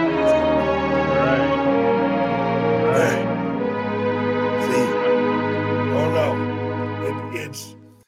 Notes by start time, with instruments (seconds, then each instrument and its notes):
0.05 double bass section D#2, viola section C#3 C#4, cello section D#3, violin section D#4 D#5
0.31 viola section D#3
0.56 cello section C#3, viola section G3, violin section C#4 C#5
0.84 viola section D#3
1.11 viola section C#3
1.41 viola section D#3
1.68 double bass section A#1, cello section A#2, viola section G3, violin section A#3 A#4
1.98 viola section D#3
2.28 viola section C#3
2.60 viola section D#3
2.93 viola section G3
3.27 viola section D#3
3.58 double bass section G#1, viola section G#3 D#4, cello section B3, violin section B4